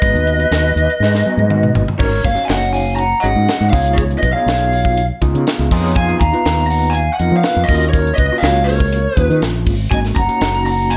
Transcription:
Already playing: B4 D#5
0.02 G#1 B3 D#4 F#4 B4, kick, closed hi-hat
0.14 D#2, closed hi-hat
0.27 closed hi-hat
0.40 closed hi-hat
0.51 D#2, snare, closed hi-hat
0.76 D#2, closed hi-hat
0.90 closed hi-hat
1.00 G#2, snare
1.15 snare
1.25 B3 D#4 F#4 B4 G#5, high tom
1.37 G#2, high tom
1.50 F#5, mid tom
1.63 mid tom
1.73 G#1 D#5, floor tom
1.88 floor tom
1.98 G#1 C#4 D#4 F#4 A#4 C#5, kick, crash
2.02 A#4
2.13 closed hi-hat
2.25 F#1 C#5 F5, kick, closed hi-hat
2.35 C#4 D#4 F#4 C#5, closed hi-hat
2.45 F5 F#5 G#5
2.49 F#1 D#5, snare, closed hi-hat
2.62 closed hi-hat
2.73 F5 G#5, open hi-hat
2.96 F#5 A#5, closed hi-hat
3.20 G#1 C#4 D#4 F#4 G#4 D#5 F#5, closed hi-hat
3.36 G#2
3.49 snare, closed hi-hat
3.61 G#2
3.70 C#2 B3 D#4 F4 G#4 C#5 F5, kick, open hi-hat
3.86 closed hi-hat
3.93 G#4 C#5
3.98 kick, closed hi-hat
4.11 closed hi-hat
4.19 B4 D#5
4.23 B1, kick, closed hi-hat
4.33 B3 D#4 F4 G#4 C#5 F5
4.46 B1, snare, closed hi-hat
4.61 closed hi-hat
4.73 open hi-hat
4.85 kick
4.97 closed hi-hat
5.22 C#2 B3 D#4 F4 G#4, kick, closed hi-hat
5.34 C#3, closed hi-hat
5.47 F5, snare, closed hi-hat
5.59 C#2
5.71 F2 B3 D#4 F4 G#4 C#5, kick, open hi-hat
5.96 F5 G#5, kick, closed hi-hat
6.09 closed hi-hat
6.20 D#2 F5 A#5, kick, closed hi-hat
6.33 B3 D#4 F4 B4, closed hi-hat
6.45 D#2, snare, closed hi-hat
6.59 closed hi-hat
6.67 F#5 A#5, open hi-hat
6.90 G#5
6.94 F5, closed hi-hat
7.14 F#5
7.18 F2 B3 D#4 F4 A#4 D#5, closed hi-hat
7.32 F3
7.37 F5
7.41 B4, snare, closed hi-hat
7.56 F2
7.64 A#4 D#5
7.69 D#2 A#3 C#4 F4 F#4, kick, open hi-hat
7.82 closed hi-hat
7.89 A#4 C#5
7.93 kick, closed hi-hat
8.07 closed hi-hat
8.15 C#2 B4 D#5, kick, closed hi-hat
8.32 A#3 C#4 F4 F#4
8.38 C#5 F5
8.42 C#2, snare, closed hi-hat
8.56 closed hi-hat
8.64 A#4 C#5
8.69 open hi-hat
8.80 kick
8.93 closed hi-hat
9.16 D#2 A#3 C#4 F4 G#4 B4, kick, closed hi-hat
9.30 D#3, closed hi-hat
9.42 A#1, snare, closed hi-hat
9.67 G#1, kick, open hi-hat
9.90 G#1 A#3 C#4 D#4 F#4 D#5 G#5, kick, closed hi-hat
10.04 snare, closed hi-hat
10.16 F#1 F#5 A#5, kick, closed hi-hat
10.28 A#3 C#4 D#4 F#4, closed hi-hat
10.41 F#1, snare, closed hi-hat
10.54 closed hi-hat
10.66 F#5 A#5, open hi-hat
10.90 D#5 G#5, closed hi-hat

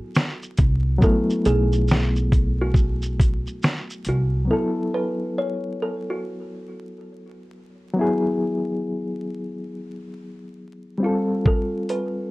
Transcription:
Already playing: F#3 B3 E4 F#4 A4
0.15 snare, shaker
0.42 shaker
0.57 C2, kick, closed hi-hat, shaker
0.98 F#3 B3, kick, shaker
1.04 A3 E4 A4
1.30 shaker
1.45 B1 G#4, closed hi-hat, shaker
1.72 shaker
1.88 snare, shaker
2.16 shaker
2.32 kick, closed hi-hat, shaker
2.62 F#4
2.74 kick, shaker
3.02 shaker
3.20 kick, closed hi-hat, shaker
3.47 shaker
3.63 snare, shaker
3.90 shaker
4.05 C2 F#4, closed hi-hat, shaker
4.45 F#3 B3
4.51 E4 A4
4.94 B4
5.38 C#5
5.82 A4
6.10 F#4
7.94 F#3 B3
7.99 E4 G#4
10.98 G3 C4
11.03 F4 A4
11.46 A4, kick
11.89 B4, closed hi-hat

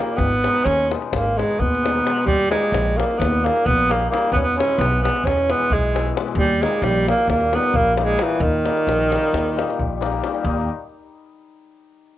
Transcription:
Already playing: A#2 D#3 G3 A#3 D#4
0.08 davul high
0.17 G#1 B3, davul low
0.32 davul high
0.44 B2 D#3 G#3 B3 D#4, davul high
0.56 davul high
0.65 D#2 C#4, davul high
0.80 davul high
0.90 B2 D#3 G#3 B3 D#4, davul high
1.02 davul high
1.11 G#1 A#3, davul high, davul low
1.26 davul high
1.37 B2 D#3 G#3 B3 D#4, davul high
1.51 davul high
1.59 D#2 B3, davul low
1.75 davul high
1.82 B2 D#3 G#3 B3 D#4, davul high
2.05 B2 D#3 G#3 B3 D#4, davul high
2.19 davul high
2.26 D#2 G3, davul low
2.50 A#2 D#3 G3 G#3 A#3 D#4, davul high
2.72 A#1, davul high
2.96 A#2 D#3 G3 A#3 D#4, davul high
3.11 davul high
3.18 D#2 B3, davul high, davul low
3.34 davul high
3.43 A#2 D#3 G3 A#3 D#4, davul high
3.56 davul high
3.65 A#1 B3, davul low
3.81 davul high
3.88 A#2 D#3 G3 A#3 D#4, davul high
4.10 A#2 D#3 G3 A#3 D#4, davul high
4.25 davul high
4.32 E2 B3 C#4, davul low
4.43 B3
4.56 B2 E3 G#3 B3 C#4 E4
4.60 davul high
4.78 B1 B3, davul high
5.01 B2 E3 G#3 B3 E4
5.05 davul high
5.17 davul high
5.24 E2 C#4, davul high, davul low
5.49 B2 E3 G#3 B3 E4, davul high
5.61 davul high
5.70 B1 G#3, davul low
5.83 davul high
5.94 B2 E3 G#3 B3 E4, davul high
6.16 B2 E3 G#3 B3 E4, davul high
6.28 davul high
6.35 D#2 G3, davul low
6.62 A#2 D#3 G3 G#3 A#3 D#4, davul high
6.82 A#1 G3, davul high
7.07 A#2 D#3 G3 A#3 D#4, davul high
7.19 davul high
7.27 D#2 A#3, davul high, davul low
7.41 davul high
7.53 A#2 D#3 G3 A#3 B3 D#4, davul high
7.64 davul high
7.74 A#1 A#3, davul low
7.87 davul high
7.94 A#2 D#3 G3 A#3, davul high
7.98 A#3 D#4
8.03 G#3
8.18 A#2 D#3 E3 G3 A#3 D#4, davul high
8.31 davul high
8.40 D#2 D#3, davul low
8.64 A#2 D#3 G3 A#3 D#4, davul high
8.77 davul high
8.87 A#1, davul high
9.01 davul high
9.10 A#2 D#3 G3 A#3 D#4, davul high
9.24 davul high
9.33 D#2, davul high
9.47 davul high
9.55 A#2 D#3 G3 A#3 D#4, davul high
9.70 davul high
9.79 A#1, davul low
10.00 A#2 D#3 G3 A#3 D#4, davul high
10.12 davul high
10.23 A#2 D#3 G3 A#3 D#4, davul high
10.34 davul high
10.44 D#2 D#3 G3 A#3 D#4, davul low

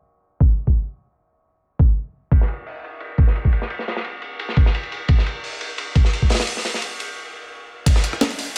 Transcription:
0.40 kick
0.67 kick
1.79 kick
2.32 kick, ride
2.41 snare
2.48 ride
2.67 open hi-hat
2.84 ride
3.00 ride
3.18 kick, ride
3.27 snare
3.36 ride
3.45 kick
3.52 ride
3.62 snare
3.70 ride
3.79 snare
3.88 snare, ride
3.96 snare
4.04 ride
4.22 ride
4.39 ride
4.49 snare
4.57 kick, ride
4.66 snare
4.74 ride
4.83 ride
4.92 ride
5.08 kick, ride
5.18 snare
5.26 ride
5.44 open hi-hat
5.61 ride
5.78 ride
5.95 kick, ride
6.05 snare
6.13 ride
6.22 kick
6.30 snare, open hi-hat
6.34 snare, open hi-hat
6.39 snare, open hi-hat
6.47 ride
6.57 snare
6.65 snare, ride
6.74 snare
6.82 ride
7.00 ride
7.86 kick, closed hi-hat, ride, crash
7.96 cross-stick, snare
8.04 closed hi-hat, ride
8.13 cross-stick
8.21 snare, closed hi-hat, open hi-hat
8.30 closed hi-hat
8.39 open hi-hat, ride

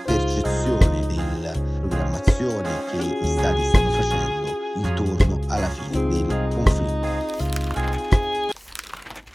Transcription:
0.06 C#2 D#4 F4 C5, closed hi-hat
0.10 F4 G#4
0.30 closed hi-hat
0.44 C2 G#3 C4 D#4 F4 G#4, closed hi-hat
0.66 closed hi-hat
0.81 C#2, kick, cross-stick, closed hi-hat
1.03 closed hi-hat
1.17 G#3 C4 F4 G#4, open hi-hat
1.54 C#2 C#4, closed hi-hat
1.76 muted clean electric guitar stroke
1.91 C2 G#3 C4 F4 G#4, closed hi-hat
2.13 closed hi-hat
2.27 kick, cross-stick, closed hi-hat
2.50 closed hi-hat
2.64 G#3 C4 F4 G#4, open hi-hat
2.86 G#3 C4 F4 G#4
2.98 C#4 F4 G#4, closed hi-hat
3.02 F#4 G#4
3.23 D#2, closed hi-hat
3.37 C#2 F#3 C#4 F4 G#4, closed hi-hat
3.59 closed hi-hat
3.74 A#1, kick, cross-stick, closed hi-hat
3.96 closed hi-hat
4.10 F#3 C#4 F4 G#4, closed hi-hat
4.47 closed hi-hat
4.83 F2 F#3 C#4 F4 G#4, closed hi-hat
5.06 closed hi-hat
5.20 C#2, kick, cross-stick, closed hi-hat
5.43 closed hi-hat
5.56 F#3 C#4 F4 G#4, open hi-hat
5.78 F#3 C#4 F4 G#4
5.91 C#2 C4 D#4, closed hi-hat
5.95 C4 F4 G#4
6.16 closed hi-hat
6.29 C2 G#3 C4 D#4 F4 G#4, closed hi-hat
6.51 closed hi-hat
6.66 C#2, kick, cross-stick, closed hi-hat
6.88 closed hi-hat
7.02 G#3 C4 F4 G#4, open hi-hat
7.39 C#2 F4, closed hi-hat
7.75 C2 G#3 C4 F4 G#4, closed hi-hat
7.98 closed hi-hat
8.12 kick, cross-stick, closed hi-hat
8.35 closed hi-hat
8.49 G#3

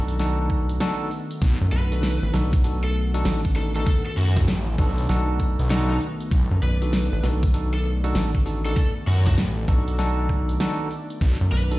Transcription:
Already playing: B1 D#3 A3 B3 D4 D#4 F#4 A4
0.08 closed hi-hat
0.19 D4 D#4 F#4 A4, snare, closed hi-hat
0.50 kick, cross-stick
0.69 closed hi-hat
0.80 D4 D#4 F#4 A4, snare, closed hi-hat
1.11 open hi-hat
1.31 closed hi-hat
1.42 B1, kick, closed hi-hat
1.61 F#2
1.72 B1 B4
1.92 D4 D#4 F#4 A4, closed hi-hat
2.03 snare, closed hi-hat
2.23 A1
2.33 B1 D4 D#4 F#4 A4, snare, open hi-hat
2.53 kick, closed hi-hat
2.64 D4 D#4 F#4 A4, closed hi-hat
2.84 A4
3.14 D4 D#4 F#4 A4, closed hi-hat
3.25 A1, snare, closed hi-hat
3.45 kick
3.56 D4 D#4 F#4 A4, open hi-hat
3.75 D4 D#4 F#4 A4, closed hi-hat
3.86 A4, kick, closed hi-hat
4.06 A4
4.17 F#2 F#4, closed hi-hat
4.37 D4 D#4 F#4 A4, kick, cross-stick, closed hi-hat
4.48 A1, snare, closed hi-hat
4.78 B1 D4 D#4 F#4 A4, kick, open hi-hat
4.98 closed hi-hat
5.09 B1 D4 D#4 F#4 A4, snare, closed hi-hat
5.40 kick, cross-stick, closed hi-hat
5.59 B1, closed hi-hat
5.70 D4 D#4 F#4 A4, snare, closed hi-hat
5.90 D#4
6.01 open hi-hat
6.21 closed hi-hat
6.31 B1 D5, kick, closed hi-hat
6.51 F#2
6.62 B1 B4
6.82 D4 D#4 F#4 A4, closed hi-hat
6.93 snare, closed hi-hat
7.12 A1
7.23 B1 D4 D#4 F#4 A4, snare, open hi-hat
7.43 kick, closed hi-hat
7.54 D4 D#4 F#4 A4, closed hi-hat
7.74 A4
8.04 D4 D#4 F#4 A4, closed hi-hat
8.15 A1, snare, closed hi-hat
8.35 kick
8.46 D4 D#4 F#4 A4, open hi-hat
8.65 D4 D#4 F#4 A4, closed hi-hat
8.76 A4, kick, closed hi-hat
9.07 F#2 F#4
9.27 D4 D#4 F#4 A4, kick, cross-stick, closed hi-hat
9.37 A1, snare, closed hi-hat
9.68 B1 D4 D#4 F#4 A4, kick, open hi-hat
9.88 closed hi-hat
9.99 D4 D#4 F#4 A4, snare, closed hi-hat
10.29 kick, cross-stick
10.49 closed hi-hat
10.60 D4 D#4 F#4 A4, snare, closed hi-hat
10.91 open hi-hat
11.10 closed hi-hat
11.21 B1, kick, closed hi-hat
11.41 F#2
11.52 B1 B4
11.71 D4 D#4 F#4 A4, closed hi-hat

